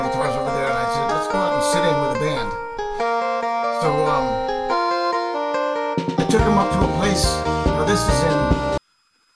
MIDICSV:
0, 0, Header, 1, 6, 480
1, 0, Start_track
1, 0, Tempo, 423729
1, 1476, Time_signature, 4, 2, 24, 8
1, 9941, End_track
2, 0, Start_track
2, 0, Title_t, "Clean electric guitar"
2, 0, Program_c, 0, 27
2, 38, Note_on_c, 0, 70, 85
2, 276, Note_off_c, 0, 70, 0
2, 280, Note_on_c, 0, 74, 70
2, 518, Note_off_c, 0, 74, 0
2, 518, Note_on_c, 0, 72, 81
2, 752, Note_off_c, 0, 72, 0
2, 757, Note_on_c, 0, 70, 75
2, 1207, Note_off_c, 0, 70, 0
2, 1235, Note_on_c, 0, 68, 92
2, 1476, Note_off_c, 0, 68, 0
2, 1476, Note_on_c, 0, 70, 110
2, 1713, Note_off_c, 0, 70, 0
2, 1717, Note_on_c, 0, 72, 76
2, 1953, Note_off_c, 0, 72, 0
2, 1958, Note_on_c, 0, 70, 81
2, 2408, Note_off_c, 0, 70, 0
2, 2436, Note_on_c, 0, 72, 87
2, 2676, Note_off_c, 0, 72, 0
2, 2680, Note_on_c, 0, 70, 77
2, 3130, Note_off_c, 0, 70, 0
2, 3156, Note_on_c, 0, 68, 81
2, 3396, Note_off_c, 0, 68, 0
2, 3398, Note_on_c, 0, 70, 106
2, 3637, Note_off_c, 0, 70, 0
2, 3643, Note_on_c, 0, 72, 78
2, 3876, Note_off_c, 0, 72, 0
2, 3881, Note_on_c, 0, 70, 83
2, 4118, Note_off_c, 0, 70, 0
2, 4123, Note_on_c, 0, 74, 76
2, 4357, Note_off_c, 0, 74, 0
2, 4361, Note_on_c, 0, 72, 86
2, 4599, Note_off_c, 0, 72, 0
2, 4604, Note_on_c, 0, 70, 83
2, 5052, Note_off_c, 0, 70, 0
2, 5081, Note_on_c, 0, 68, 89
2, 5319, Note_off_c, 0, 68, 0
2, 5322, Note_on_c, 0, 70, 105
2, 5558, Note_off_c, 0, 70, 0
2, 5562, Note_on_c, 0, 72, 80
2, 5800, Note_off_c, 0, 72, 0
2, 5807, Note_on_c, 0, 70, 82
2, 6254, Note_off_c, 0, 70, 0
2, 6280, Note_on_c, 0, 72, 91
2, 6515, Note_off_c, 0, 72, 0
2, 6520, Note_on_c, 0, 70, 80
2, 6970, Note_off_c, 0, 70, 0
2, 6999, Note_on_c, 0, 67, 82
2, 7238, Note_off_c, 0, 67, 0
2, 7241, Note_on_c, 0, 70, 99
2, 7473, Note_off_c, 0, 70, 0
2, 7478, Note_on_c, 0, 72, 73
2, 7716, Note_off_c, 0, 72, 0
2, 7721, Note_on_c, 0, 70, 79
2, 7955, Note_off_c, 0, 70, 0
2, 7959, Note_on_c, 0, 74, 75
2, 8196, Note_off_c, 0, 74, 0
2, 8200, Note_on_c, 0, 72, 82
2, 8437, Note_off_c, 0, 72, 0
2, 8442, Note_on_c, 0, 70, 80
2, 8890, Note_off_c, 0, 70, 0
2, 8918, Note_on_c, 0, 68, 100
2, 9157, Note_off_c, 0, 68, 0
2, 9159, Note_on_c, 0, 70, 113
2, 9395, Note_off_c, 0, 70, 0
2, 9400, Note_on_c, 0, 72, 78
2, 9637, Note_off_c, 0, 72, 0
2, 9637, Note_on_c, 0, 70, 75
2, 9941, Note_off_c, 0, 70, 0
2, 9941, End_track
3, 0, Start_track
3, 0, Title_t, "Steel-string acoustic guitar"
3, 0, Program_c, 1, 25
3, 7237, Note_on_c, 1, 51, 92
3, 7246, Note_on_c, 1, 58, 92
3, 7252, Note_on_c, 1, 63, 96
3, 7259, Note_on_c, 1, 67, 105
3, 7462, Note_off_c, 1, 67, 0
3, 7476, Note_on_c, 1, 67, 55
3, 7477, Note_off_c, 1, 51, 0
3, 7480, Note_off_c, 1, 63, 0
3, 7482, Note_off_c, 1, 58, 0
3, 7493, Note_on_c, 1, 63, 56
3, 7506, Note_on_c, 1, 58, 49
3, 7711, Note_off_c, 1, 58, 0
3, 7717, Note_off_c, 1, 67, 0
3, 7720, Note_on_c, 1, 51, 75
3, 7722, Note_off_c, 1, 63, 0
3, 7725, Note_on_c, 1, 58, 78
3, 7735, Note_on_c, 1, 63, 85
3, 7741, Note_on_c, 1, 67, 91
3, 7938, Note_off_c, 1, 67, 0
3, 7951, Note_on_c, 1, 67, 60
3, 7958, Note_off_c, 1, 63, 0
3, 7959, Note_off_c, 1, 51, 0
3, 7961, Note_off_c, 1, 58, 0
3, 7971, Note_on_c, 1, 63, 54
3, 7982, Note_on_c, 1, 58, 49
3, 8190, Note_off_c, 1, 58, 0
3, 8191, Note_on_c, 1, 51, 69
3, 8194, Note_off_c, 1, 67, 0
3, 8198, Note_off_c, 1, 63, 0
3, 8204, Note_on_c, 1, 58, 70
3, 8212, Note_on_c, 1, 63, 77
3, 8219, Note_on_c, 1, 67, 72
3, 8414, Note_off_c, 1, 67, 0
3, 8428, Note_on_c, 1, 67, 64
3, 8429, Note_off_c, 1, 63, 0
3, 8434, Note_off_c, 1, 51, 0
3, 8440, Note_off_c, 1, 58, 0
3, 8443, Note_on_c, 1, 63, 49
3, 8458, Note_on_c, 1, 58, 47
3, 8661, Note_off_c, 1, 58, 0
3, 8665, Note_on_c, 1, 51, 81
3, 8668, Note_off_c, 1, 63, 0
3, 8672, Note_off_c, 1, 67, 0
3, 8675, Note_on_c, 1, 58, 89
3, 8682, Note_on_c, 1, 63, 80
3, 8687, Note_on_c, 1, 67, 97
3, 8893, Note_off_c, 1, 67, 0
3, 8907, Note_on_c, 1, 67, 61
3, 8908, Note_off_c, 1, 63, 0
3, 8911, Note_off_c, 1, 51, 0
3, 8916, Note_off_c, 1, 58, 0
3, 8921, Note_on_c, 1, 63, 58
3, 8936, Note_on_c, 1, 58, 46
3, 9152, Note_off_c, 1, 67, 0
3, 9158, Note_off_c, 1, 58, 0
3, 9158, Note_on_c, 1, 48, 93
3, 9159, Note_off_c, 1, 63, 0
3, 9159, Note_on_c, 1, 55, 96
3, 9163, Note_on_c, 1, 60, 97
3, 9170, Note_on_c, 1, 63, 88
3, 9174, Note_on_c, 1, 67, 107
3, 9177, Note_on_c, 1, 74, 97
3, 9374, Note_off_c, 1, 74, 0
3, 9387, Note_off_c, 1, 67, 0
3, 9388, Note_on_c, 1, 74, 56
3, 9395, Note_off_c, 1, 63, 0
3, 9397, Note_off_c, 1, 48, 0
3, 9397, Note_off_c, 1, 55, 0
3, 9399, Note_off_c, 1, 60, 0
3, 9401, Note_on_c, 1, 67, 59
3, 9408, Note_on_c, 1, 63, 50
3, 9419, Note_on_c, 1, 60, 51
3, 9627, Note_off_c, 1, 60, 0
3, 9632, Note_off_c, 1, 74, 0
3, 9634, Note_off_c, 1, 63, 0
3, 9635, Note_on_c, 1, 48, 82
3, 9637, Note_on_c, 1, 55, 80
3, 9638, Note_off_c, 1, 67, 0
3, 9641, Note_on_c, 1, 60, 86
3, 9648, Note_on_c, 1, 63, 86
3, 9651, Note_on_c, 1, 67, 94
3, 9657, Note_on_c, 1, 74, 85
3, 9859, Note_off_c, 1, 74, 0
3, 9866, Note_off_c, 1, 67, 0
3, 9872, Note_on_c, 1, 74, 68
3, 9875, Note_off_c, 1, 48, 0
3, 9876, Note_off_c, 1, 55, 0
3, 9878, Note_off_c, 1, 60, 0
3, 9878, Note_off_c, 1, 63, 0
3, 9879, Note_on_c, 1, 67, 59
3, 9891, Note_on_c, 1, 63, 59
3, 9899, Note_on_c, 1, 60, 51
3, 9941, Note_off_c, 1, 60, 0
3, 9941, Note_off_c, 1, 63, 0
3, 9941, Note_off_c, 1, 67, 0
3, 9941, Note_off_c, 1, 74, 0
3, 9941, End_track
4, 0, Start_track
4, 0, Title_t, "Melodica"
4, 0, Program_c, 2, 22
4, 44, Note_on_c, 2, 60, 96
4, 520, Note_on_c, 2, 58, 94
4, 534, Note_off_c, 2, 60, 0
4, 751, Note_off_c, 2, 58, 0
4, 768, Note_on_c, 2, 58, 102
4, 1245, Note_on_c, 2, 63, 100
4, 1256, Note_off_c, 2, 58, 0
4, 1391, Note_off_c, 2, 63, 0
4, 1408, Note_on_c, 2, 63, 76
4, 1481, Note_off_c, 2, 63, 0
4, 1498, Note_on_c, 2, 62, 117
4, 2402, Note_off_c, 2, 62, 0
4, 3388, Note_on_c, 2, 58, 106
4, 3853, Note_off_c, 2, 58, 0
4, 3870, Note_on_c, 2, 58, 93
4, 4359, Note_on_c, 2, 60, 102
4, 4368, Note_off_c, 2, 58, 0
4, 5325, Note_on_c, 2, 65, 127
4, 5347, Note_off_c, 2, 60, 0
4, 5791, Note_off_c, 2, 65, 0
4, 5808, Note_on_c, 2, 65, 112
4, 6045, Note_on_c, 2, 62, 100
4, 6050, Note_off_c, 2, 65, 0
4, 6716, Note_off_c, 2, 62, 0
4, 7246, Note_on_c, 2, 58, 107
4, 7719, Note_on_c, 2, 60, 96
4, 7736, Note_off_c, 2, 58, 0
4, 8201, Note_on_c, 2, 58, 92
4, 8212, Note_off_c, 2, 60, 0
4, 8425, Note_off_c, 2, 58, 0
4, 8442, Note_on_c, 2, 58, 93
4, 8663, Note_off_c, 2, 58, 0
4, 8681, Note_on_c, 2, 62, 101
4, 8926, Note_off_c, 2, 62, 0
4, 8927, Note_on_c, 2, 63, 104
4, 9160, Note_on_c, 2, 62, 118
4, 9169, Note_off_c, 2, 63, 0
4, 9941, Note_off_c, 2, 62, 0
4, 9941, End_track
5, 0, Start_track
5, 0, Title_t, "Fingered electric bass"
5, 0, Program_c, 3, 33
5, 7244, Note_on_c, 3, 39, 109
5, 7438, Note_off_c, 3, 39, 0
5, 7603, Note_on_c, 3, 39, 94
5, 7699, Note_off_c, 3, 39, 0
5, 7720, Note_on_c, 3, 39, 111
5, 7916, Note_off_c, 3, 39, 0
5, 7960, Note_on_c, 3, 39, 96
5, 8155, Note_off_c, 3, 39, 0
5, 8201, Note_on_c, 3, 39, 101
5, 8396, Note_off_c, 3, 39, 0
5, 8448, Note_on_c, 3, 39, 91
5, 8640, Note_off_c, 3, 39, 0
5, 8680, Note_on_c, 3, 39, 114
5, 8875, Note_off_c, 3, 39, 0
5, 8923, Note_on_c, 3, 34, 97
5, 9117, Note_off_c, 3, 34, 0
5, 9156, Note_on_c, 3, 36, 113
5, 9353, Note_off_c, 3, 36, 0
5, 9518, Note_on_c, 3, 36, 98
5, 9615, Note_off_c, 3, 36, 0
5, 9640, Note_on_c, 3, 36, 115
5, 9835, Note_off_c, 3, 36, 0
5, 9883, Note_on_c, 3, 36, 94
5, 9941, Note_off_c, 3, 36, 0
5, 9941, End_track
6, 0, Start_track
6, 0, Title_t, "Drums"
6, 6768, Note_on_c, 9, 38, 65
6, 6881, Note_off_c, 9, 38, 0
6, 6886, Note_on_c, 9, 38, 65
6, 6999, Note_off_c, 9, 38, 0
6, 7006, Note_on_c, 9, 38, 96
6, 7119, Note_off_c, 9, 38, 0
6, 7127, Note_on_c, 9, 38, 94
6, 7240, Note_off_c, 9, 38, 0
6, 7241, Note_on_c, 9, 36, 123
6, 7241, Note_on_c, 9, 46, 88
6, 7354, Note_off_c, 9, 36, 0
6, 7355, Note_off_c, 9, 46, 0
6, 7476, Note_on_c, 9, 46, 74
6, 7479, Note_on_c, 9, 44, 67
6, 7589, Note_off_c, 9, 46, 0
6, 7592, Note_off_c, 9, 44, 0
6, 7716, Note_on_c, 9, 44, 65
6, 7717, Note_on_c, 9, 46, 81
6, 7719, Note_on_c, 9, 36, 117
6, 7722, Note_on_c, 9, 38, 122
6, 7830, Note_off_c, 9, 44, 0
6, 7830, Note_off_c, 9, 46, 0
6, 7832, Note_off_c, 9, 36, 0
6, 7835, Note_off_c, 9, 38, 0
6, 7957, Note_on_c, 9, 44, 72
6, 7962, Note_on_c, 9, 46, 88
6, 8070, Note_off_c, 9, 44, 0
6, 8075, Note_off_c, 9, 46, 0
6, 8194, Note_on_c, 9, 44, 64
6, 8196, Note_on_c, 9, 46, 75
6, 8198, Note_on_c, 9, 36, 113
6, 8307, Note_off_c, 9, 44, 0
6, 8309, Note_off_c, 9, 46, 0
6, 8311, Note_off_c, 9, 36, 0
6, 8439, Note_on_c, 9, 44, 70
6, 8440, Note_on_c, 9, 46, 78
6, 8553, Note_off_c, 9, 44, 0
6, 8553, Note_off_c, 9, 46, 0
6, 8674, Note_on_c, 9, 46, 77
6, 8675, Note_on_c, 9, 38, 115
6, 8676, Note_on_c, 9, 44, 74
6, 8677, Note_on_c, 9, 36, 117
6, 8788, Note_off_c, 9, 38, 0
6, 8788, Note_off_c, 9, 46, 0
6, 8790, Note_off_c, 9, 44, 0
6, 8791, Note_off_c, 9, 36, 0
6, 8914, Note_on_c, 9, 46, 81
6, 8915, Note_on_c, 9, 44, 79
6, 9027, Note_off_c, 9, 46, 0
6, 9028, Note_off_c, 9, 44, 0
6, 9158, Note_on_c, 9, 46, 80
6, 9159, Note_on_c, 9, 36, 126
6, 9159, Note_on_c, 9, 44, 75
6, 9272, Note_off_c, 9, 36, 0
6, 9272, Note_off_c, 9, 44, 0
6, 9272, Note_off_c, 9, 46, 0
6, 9396, Note_on_c, 9, 46, 74
6, 9399, Note_on_c, 9, 44, 73
6, 9510, Note_off_c, 9, 46, 0
6, 9512, Note_off_c, 9, 44, 0
6, 9637, Note_on_c, 9, 36, 127
6, 9639, Note_on_c, 9, 44, 72
6, 9640, Note_on_c, 9, 46, 83
6, 9645, Note_on_c, 9, 38, 120
6, 9751, Note_off_c, 9, 36, 0
6, 9752, Note_off_c, 9, 44, 0
6, 9753, Note_off_c, 9, 46, 0
6, 9758, Note_off_c, 9, 38, 0
6, 9877, Note_on_c, 9, 44, 73
6, 9882, Note_on_c, 9, 46, 88
6, 9941, Note_off_c, 9, 44, 0
6, 9941, Note_off_c, 9, 46, 0
6, 9941, End_track
0, 0, End_of_file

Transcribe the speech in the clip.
guitars over there, and I said, "Let's go out and sit in with a band." So um, I took him up to a place. Now this is in